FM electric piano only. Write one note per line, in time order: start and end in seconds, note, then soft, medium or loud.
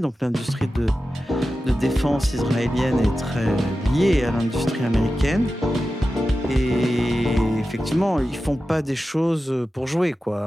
1.29 1.65 C4 medium
1.29 1.65 D#4 medium
1.29 1.65 G4 medium
1.29 1.65 A#4 loud
1.83 2.19 C4 loud
1.83 2.19 D#4 medium
1.83 2.19 G4 medium
1.83 2.19 A#4 loud
2.37 2.73 C4 medium
2.37 2.73 D#4 medium
2.37 2.73 G4 medium
2.37 2.73 A#4 medium
2.91 3.27 C4 medium
2.91 3.27 D#4 medium
2.91 3.28 G4 medium
2.91 3.28 A#4 loud
3.45 3.81 C4 medium
3.45 3.81 D#4 medium
3.45 3.81 G4 medium
3.45 3.82 A#4 medium
3.99 4.35 C4 medium
3.99 4.35 D#4 medium
3.99 4.35 G4 medium
3.99 4.36 A#4 medium
4.54 4.89 C4 medium
4.54 4.89 D#4 medium
4.54 4.89 G4 medium
4.54 4.90 A#4 medium
4.93 5.47 A#3 medium
4.93 5.48 D4 medium
4.93 5.48 F4 medium
4.93 5.01 G4 medium
5.01 5.51 A4 loud
5.62 5.97 A#3 loud
5.62 5.97 D4 loud
5.62 5.98 F4 medium
5.62 5.98 A4 loud
6.15 6.51 A#3 loud
6.15 6.51 D4 medium
6.15 6.52 F4 loud
6.15 6.52 A4 loud
6.70 7.06 A#3 medium
6.70 7.06 D4 medium
6.70 7.06 F4 medium
6.70 7.06 A4 medium
7.24 7.60 A#3 medium
7.24 7.60 D4 medium
7.24 7.60 F4 medium
7.24 7.60 A4 loud
7.78 8.14 A#3 medium
7.78 8.14 D4 medium
7.78 8.14 F4 medium
7.78 8.14 A4 medium
8.32 8.68 A#3 medium
8.32 8.68 D4 medium
8.32 8.68 F4 medium
8.32 8.68 A4 medium
8.85 9.21 A#3 medium
8.85 9.22 D4 medium
8.85 9.22 F4 medium
8.85 9.22 A4 medium
9.39 9.48 A#3 medium
9.39 9.48 D4 medium
9.39 9.48 F4 medium
9.39 9.48 A4 loud